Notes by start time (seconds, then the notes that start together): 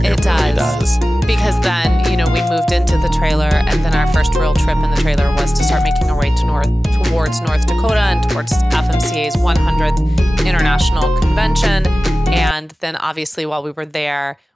Already playing: A#1 A#2
0.18 A#1 G#3 G#4 G#5, kick, closed hi-hat
0.38 A#2, snare, clap, closed hi-hat
0.59 A#2 F4 F5, closed hi-hat
0.81 A#1 G#4 G#5, kick, closed hi-hat
1.01 F4 A#4 A#5, closed hi-hat
1.12 C2
1.22 A#1 A#2 G#4 G#5, kick, closed hi-hat
1.43 A#2
1.63 A#2, snare, clap, closed hi-hat
1.85 A#1 G#3 F#4 F#5, kick
2.05 A#2, snare, clap, closed hi-hat
2.26 A#2 F4 F5, closed hi-hat
2.37 snare
2.47 closed hi-hat
2.58 closed hi-hat
2.68 A#1 F4, kick, open hi-hat
2.89 D#1 D#3 A#4 A#5, kick, closed hi-hat
3.10 D#3
3.30 A#1 D#3, closed hi-hat
3.51 D#1 F#3 G#4 G#5, kick, closed hi-hat
3.72 D#3, snare, clap, closed hi-hat
3.93 D#3 F#4 F#5, closed hi-hat
4.14 D#1 A#4 A#5, kick, closed hi-hat
4.35 F1 F#4 C5 C6, closed hi-hat
4.45 D#1
4.56 D#1 D#3 A#4 A#5, kick, closed hi-hat
4.77 D#3
4.97 D#3, snare, clap, closed hi-hat
5.18 D#1 F#3 G#4 G#5, kick
5.38 D#3, snare, clap, closed hi-hat
5.59 A#1 D#3 F#4 F#5, closed hi-hat
5.70 snare
5.81 D#1, closed hi-hat
5.86 closed hi-hat
5.91 closed hi-hat
5.96 closed hi-hat
6.01 D#1 F#4, kick, open hi-hat
6.22 A#1 A#2 A#4 A#5, kick, closed hi-hat
6.43 A#2
6.64 A#2, closed hi-hat
6.84 A#1 G#3 G#4 G#5, kick, closed hi-hat
7.05 A#2, snare, clap, closed hi-hat
7.26 A#2 F4 F5, closed hi-hat
7.47 A#1 G#4 G#5, kick, closed hi-hat
7.68 F4 A#4 A#5, closed hi-hat
7.78 C2
7.89 A#1 A#2 G#4 G#5, kick, closed hi-hat
8.10 A#2
8.30 A#2, snare, clap, closed hi-hat
8.51 A#1 G#3 F#4 F#5, kick
8.72 A#2, snare, clap, closed hi-hat
8.93 A#2 F4 F5, closed hi-hat
9.03 snare
9.14 closed hi-hat
9.24 closed hi-hat
9.35 A#1 F4, kick, open hi-hat
9.55 D#1 D#3 A#4 A#5, kick, closed hi-hat
9.76 D#3
9.97 A#1 D#3, closed hi-hat
10.18 D#1 F#3 G#4 G#5, kick, closed hi-hat
10.38 D#3, snare, clap, closed hi-hat
10.59 D#3 F#4 F#5, closed hi-hat
10.81 D#1 A#4 A#5, kick, closed hi-hat
11.01 F1 F#4 C5 C6, closed hi-hat
11.12 D#1
11.22 D#1 D#3 A#4 A#5, kick, closed hi-hat
11.43 D#3
11.63 D#3, snare, clap, closed hi-hat
11.85 D#1 F#3 G#4 G#5, kick
12.05 D#3, snare, clap, closed hi-hat
12.26 A#1 D#3 F#4 F#5, closed hi-hat
12.37 snare
12.47 D#1, closed hi-hat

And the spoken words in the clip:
It It, really does. Because then you know we moved into the trailer and then our first real trip in the trailer was to start making our way to north towards north dakota and towards fmca's 100th international convention. And then obviously while we were there